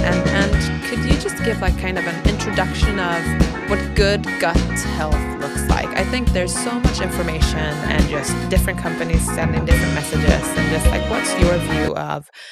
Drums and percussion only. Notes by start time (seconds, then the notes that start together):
0.11 snare
0.25 snare
0.40 snare
0.53 kick, crash
0.82 open hi-hat
0.96 closed hi-hat
1.10 kick, snare, closed hi-hat
1.38 open hi-hat
1.53 closed hi-hat
1.67 kick, closed hi-hat
1.96 open hi-hat
2.10 snare, closed hi-hat
2.25 kick, snare, closed hi-hat
2.53 open hi-hat
2.70 closed hi-hat
2.83 kick, closed hi-hat
3.12 open hi-hat
3.25 closed hi-hat
3.40 kick, snare, closed hi-hat
3.68 open hi-hat
3.83 closed hi-hat
3.98 kick, closed hi-hat
4.26 open hi-hat
4.40 closed hi-hat
4.54 kick, snare, closed hi-hat
4.83 open hi-hat
4.99 closed hi-hat
5.12 kick, closed hi-hat
5.41 open hi-hat
5.55 closed hi-hat
5.69 kick, snare, closed hi-hat
5.97 open hi-hat
6.12 closed hi-hat
6.27 kick, closed hi-hat
6.55 open hi-hat
6.69 closed hi-hat
6.84 kick, snare, closed hi-hat
7.12 open hi-hat
7.29 closed hi-hat
7.42 kick, closed hi-hat
7.71 open hi-hat
7.84 closed hi-hat
7.98 kick, snare, closed hi-hat
8.26 open hi-hat
8.42 closed hi-hat
8.56 kick, closed hi-hat
8.85 open hi-hat
8.98 snare, closed hi-hat
9.13 kick, snare
9.42 mid tom
9.57 floor tom
9.71 kick, crash, cowbell
10.00 open hi-hat
10.28 kick, snare, closed hi-hat, cowbell
10.55 open hi-hat
10.85 kick, closed hi-hat, cowbell
11.13 open hi-hat
11.41 kick, snare, closed hi-hat, cowbell
11.69 open hi-hat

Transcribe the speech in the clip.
And and could you just give like kind of an introduction of what good gut health looks like? I think there's so much information and just different companies sending different messages, and just like what's your view of